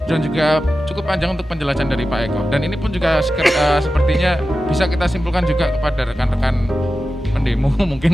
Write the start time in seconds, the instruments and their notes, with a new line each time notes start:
Already playing: grand piano D#5
0.07 upright bass A#1, grand piano G3 A#3 D4 F4
0.49 grand piano A#4
0.63 upright bass D2
0.67 grand piano D5
1.05 grand piano D#5
1.18 upright bass A#1
1.73 upright bass G1, grand piano G3 A#3 C#4 E4
2.28 upright bass G#1, grand piano G3 A#3 C4 D#4
2.84 upright bass A#1
3.01 grand piano C#5
3.13 grand piano C5
3.29 grand piano A#4
3.39 upright bass C2, grand piano C5
3.56 grand piano D#4
3.68 grand piano G4
3.85 grand piano A#4
3.95 upright bass C#2, grand piano C5
4.40 grand piano G4
4.48 upright bass C2, grand piano G#3 A#3 D#4 E4
4.54 grand piano F#4
4.66 grand piano D#4
5.05 upright bass A#1
5.43 grand piano C5
5.60 upright bass G#1, grand piano D#5
6.16 upright bass F#1
6.69 upright bass F1, grand piano G#3 C4 D#4 G4
7.25 upright bass G#1
7.78 upright bass C2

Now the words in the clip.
dan juga cukup panjang untuk penjelasan dari Pak Eko. Dan ini pun juga uh, sepertinya bisa kita simpulkan juga kepada rekan-rekan pendemo. Mungkin